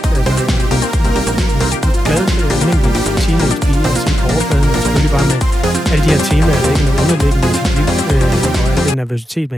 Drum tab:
HH |xxoxxxoxxxoxxxox|xxoxxxoxxxoxxxox|xxoxxxoxxxoxxxox|xxoxxxoxxxoxxxox|
SH |xx-xxx-xxx-xxx-x|xx-xxx-xxx-xxx-x|xx-xxx-xxx-xxx-x|xx-xxx-xxx-xxx-x|
SD |----o-------o---|----o-------o---|----o-------o---|----o-------o---|
BD |o---o---o---o---|o---o---o---o---|o---o---o---o---|o---o---o---o---|

HH |xxoxxxoxxxoxxxox|
SH |xx-xxx-xxx-xxx-x|
SD |----o-------o---|
BD |o---o---o---o---|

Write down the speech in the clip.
Altså øh, en glad, øh, almindelig teenage pige at se på overfladen, men selvfølgelig bare med alle de her temaer liggende underliggende i sit liv, øh, og al den nervøsitet med